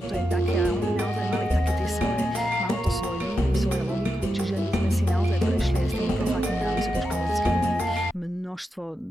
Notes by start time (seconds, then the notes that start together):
Already playing: A#3 A#4 C#5
0.13 F2 F3 F4 F5, high bongo, high conga, short guiro, maracas
0.31 high bongo, high conga, high timbale, long guiro, maracas
0.42 high timbale
0.48 A#3 A#4 C#5, high bongo, high conga, claves, maracas
0.53 high timbale
0.65 G#2, low bongo, high conga, short guiro, maracas
0.76 low timbale
0.82 G#3 G#4 G#5, low bongo, high conga, short guiro, maracas
0.87 low timbale
0.99 D#5 F#5, high bongo, high conga, high timbale, long guiro, claves, maracas
1.16 G#3 G#4 G#5, high bongo, high conga, maracas
1.33 high bongo, high conga, high timbale, short guiro, claves, maracas
1.50 D#2 C4 C5 D#5, high bongo, high conga, short guiro, maracas
1.67 D#5 G#5, high bongo, high conga, high timbale, long guiro, maracas
1.84 G#3 G#4 G#5, high bongo, high conga, maracas
2.01 A#1 C4 C5 D#5, high bongo, low bongo, high conga, high timbale, low timbale, short guiro, claves, maracas
2.18 high conga, short guiro, maracas
2.35 F3 F4 F5 A#5, high bongo, high conga, high timbale, long guiro, maracas
2.52 high bongo, high conga, high timbale, claves, maracas
2.69 A#3 A#4 C#5 A#5 C#6, high bongo, high conga, high timbale, short guiro, maracas
2.86 A#2 F3 F4 F5, high bongo, short guiro, maracas
3.03 high bongo, high conga, high timbale, long guiro, maracas
3.20 A#3 A#4 C#5, high conga, high timbale, claves, maracas
3.37 C2, high bongo, low bongo, high conga, low timbale, short guiro, maracas
3.54 G3 G4 C5, high bongo, high conga, high timbale, short guiro, maracas
3.71 high bongo, high conga, high timbale, long guiro, claves, maracas
3.88 E3 E4 E5, high bongo, high conga, maracas
4.05 high bongo, high conga, high timbale, short guiro, claves, maracas
4.22 G2 G3 G4 C5, high bongo, high conga, short guiro, maracas
4.39 high bongo, high conga, high timbale, long guiro, maracas
4.56 E3 E4 E5, high bongo, high conga, maracas
4.73 F2 G3 G4 C5, high bongo, low bongo, high conga, high timbale, short guiro, claves, maracas
4.90 high conga, short guiro, maracas
5.07 F3 F4 F5, high bongo, high conga, high timbale, long guiro, maracas
5.19 high timbale
5.24 high bongo, high conga, claves, maracas
5.41 A3 A4 C5, high bongo, high conga, low timbale, short guiro, maracas
5.58 C2 F3 F4 F5, high bongo, short guiro, maracas
5.64 high timbale
5.75 high bongo, high conga, low timbale, long guiro, maracas
5.92 A#1 A3 A4 C5, high conga, claves, maracas
5.98 low timbale
6.09 G#1, high bongo, low bongo, high conga, low timbale, short guiro, maracas
6.21 low timbale
6.26 C4 C5 D#5, high bongo, high conga, short guiro, maracas
6.32 low timbale
6.43 D#5 F#5, high bongo, high conga, high timbale, long guiro, claves, maracas
6.60 G#3 G#4 G#5, high bongo, high conga, maracas
6.77 high bongo, high conga, high timbale, short guiro, claves, maracas
6.94 D#2 C4 C5 D#5, high bongo, high conga, short guiro, maracas
7.04 F#5 A#5
7.11 D#5 G#5, high bongo, high conga, high timbale, long guiro, maracas
7.28 G#3 G#4 G#5, high bongo, high conga, maracas
7.45 F2 C4 C5 D#5, high bongo, low bongo, high conga, high timbale, low timbale, short guiro, claves, maracas
7.62 high conga, short guiro, maracas
7.79 F3 F4 F5 A5, high bongo, high conga, high timbale, long guiro, maracas
7.96 high bongo, high conga, high timbale, claves, maracas